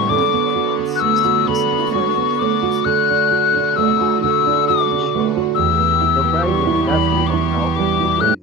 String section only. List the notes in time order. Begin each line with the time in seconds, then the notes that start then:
Already playing: D3
0.11 B3 F#4
2.87 D3 A3
5.56 E3 B3 G4
8.21 C#3 A3